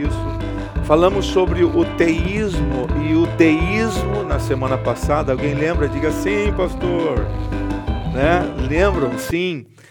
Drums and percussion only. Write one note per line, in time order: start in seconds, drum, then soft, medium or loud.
0.05 bombo low medium
0.05 bombo rim medium
0.05 cowbell loud
0.05 high conga soft
0.05 long guiro medium
0.23 high conga soft
0.40 bombo rim medium
0.40 high conga medium
0.40 short guiro medium
0.58 bombo rim medium
0.58 high conga medium
0.58 short guiro medium
0.76 bombo low medium
0.76 bombo rim medium
0.76 cowbell medium
0.76 low conga medium
0.76 long guiro medium
0.94 high conga medium
1.11 bombo rim medium
1.11 high conga medium
1.11 short guiro medium
1.29 bombo rim medium
1.29 short guiro medium
1.47 bombo low medium
1.47 bombo rim medium
1.47 cowbell loud
1.47 high conga soft
1.47 low conga medium
1.47 long guiro medium
1.66 high conga soft
1.82 bombo rim medium
1.82 high conga medium
1.82 short guiro medium
2.01 bombo rim medium
2.01 high conga medium
2.01 short guiro medium
2.12 high conga medium
2.18 bombo low medium
2.18 bombo rim medium
2.18 cowbell medium
2.18 long guiro medium
2.25 low conga loud
2.37 low conga loud
2.48 low conga medium
2.54 bombo rim medium
2.54 short guiro medium
2.60 low conga medium
2.72 bombo rim medium
2.72 low conga medium
2.72 short guiro medium
2.84 low conga medium
2.89 bombo low medium
2.89 bombo rim medium
2.89 cowbell loud
2.89 high conga soft
2.89 long guiro medium
3.07 high conga soft
3.24 bombo rim medium
3.24 high conga medium
3.24 short guiro medium
3.42 bombo rim medium
3.42 high conga medium
3.42 short guiro medium
3.60 bombo low medium
3.60 bombo rim medium
3.60 cowbell medium
3.60 low conga medium
3.60 long guiro medium
3.78 high conga medium
3.95 bombo rim medium
3.95 high conga medium
3.95 low timbale medium
3.95 short guiro medium
4.13 bombo rim medium
4.13 short guiro medium
4.31 bombo low medium
4.31 bombo rim medium
4.31 cowbell loud
4.31 high conga soft
4.31 long guiro medium
4.49 high conga soft
4.67 bombo rim medium
4.67 high conga medium
4.67 short guiro medium
4.85 bombo rim medium
4.85 high conga medium
4.85 short guiro medium
5.03 bombo low medium
5.03 bombo rim medium
5.03 cowbell medium
5.03 low conga medium
5.03 long guiro medium
5.21 high conga medium
5.39 bombo rim medium
5.39 high conga medium
5.39 low timbale medium
5.39 short guiro medium
5.56 bombo rim medium
5.56 short guiro medium
5.74 bombo low medium
5.74 bombo rim medium
5.74 cowbell loud
5.74 high conga soft
5.74 long guiro medium
5.92 high conga soft
6.10 bombo rim medium
6.10 high conga medium
6.10 short guiro medium
6.28 bombo rim medium
6.28 short guiro medium
6.46 bombo low medium
6.46 bombo rim medium
6.46 cowbell medium
6.46 low conga medium
6.46 long guiro medium
6.64 high conga medium
6.81 bombo rim medium
6.81 high conga medium
6.81 short guiro medium
6.99 bombo rim medium
6.99 short guiro medium
7.17 bombo low loud
7.17 bombo rim medium
7.17 cowbell loud
7.17 high conga soft
7.17 low conga medium
7.17 high timbale medium
7.17 long guiro medium
7.34 high conga soft
7.34 high timbale medium
7.52 bombo rim medium
7.52 high conga medium
7.52 high timbale medium
7.52 short guiro medium
7.70 bombo rim medium
7.70 high conga loud
7.70 short guiro medium
7.87 bombo low medium
7.87 bombo rim medium
7.87 cowbell medium
7.87 high conga loud
7.87 low timbale medium
7.87 long guiro medium
8.06 low conga loud
8.23 bombo low medium
8.23 bombo rim medium
8.23 low conga medium
8.23 short guiro medium
8.41 bombo rim medium
8.41 low conga medium
8.41 low timbale medium
8.41 short guiro medium
8.58 bombo low medium
8.58 bombo rim medium
8.58 cowbell loud
8.58 high conga soft
8.58 long guiro medium
8.77 high conga soft
8.94 bombo rim medium
8.94 high conga medium
8.94 short guiro medium
9.12 bombo rim medium
9.12 high conga medium
9.12 short guiro medium